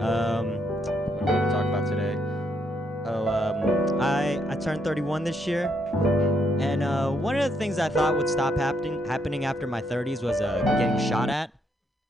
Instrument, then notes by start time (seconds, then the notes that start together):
grand piano
Already playing: G2 D3 A3 B3 F4 B4 D5
0.08 B4
0.69 G4
0.87 D5
1.21 G2 D3
1.27 A3 B3 A4 B4 F#5
1.31 F#4
3.26 E5
3.62 E3 G3 B3 D4 C#5
3.67 F#4 B4 D5
5.64 E5
5.93 G2 D3
5.99 G#3 B3
6.04 F4 B4 D5
7.95 D4 F4 B4
10.29 D5
10.44 D#5
10.48 D5
10.55 C5
10.60 C3 G3 D5
10.66 A3 A4 D5 F#5
10.72 D4 E4